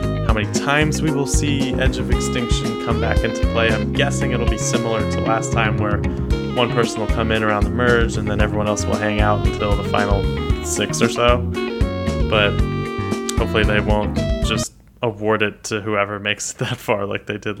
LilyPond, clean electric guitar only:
\new Staff \with { instrumentName = "Clean electric guitar" } { \time 4/4 \key des \major \tempo 4 = 115 aes16 r16 bes16 r16 aes16 r8 c'16 c'16 r8 bes16 r8 c'16 r16 | des'16 r16 bes16 r16 aes16 r8 c'16 r16 bes16 r16 c'16 r16 bes16 c'16 r16 | des'16 r16 f'16 r16 ees'16 r8 des'16 des'16 r8 ees'16 r8 des'16 r16 | r8 des'16 ees'16 r16 f'16 des'16 r8 des'16 bes16 r16 c'16 r8 des'16 |
f'16 r16 ees'16 r8. c'16 r16 bes16 r8 gis16 b16 r8 b16 | r8 des'16 ees'16 r16 f'16 des'16 r8 des'16 aes16 r16 bes16 r8 des'16 | g16 r16 bes16 r8. des'16 r16 bes16 r8 c'16 bes16 r8 bes16 | }